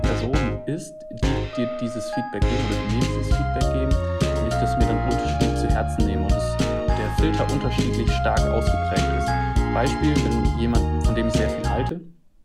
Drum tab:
CC |x-------x-------|x---------------|----------------|----------------|
HH |----------------|--x-x-x-x-x-xxx-|x-x-xxx-x-x-x-o-|x-x-xxx-x-x-x-x-|
SD |o-o-----o-------|-o-oo-o-----o---|---oo-------o---|-o--o-o-----o---|
BD |o-o-----o-------|o-----o-o-o-----|o-----o-o-o---o-|o-----o-o-o-----|

CC |----------------|
HH |x-x-xxx-x-x-xxx-|
SD |---oo-------o---|
BD |o-----o-o-o-----|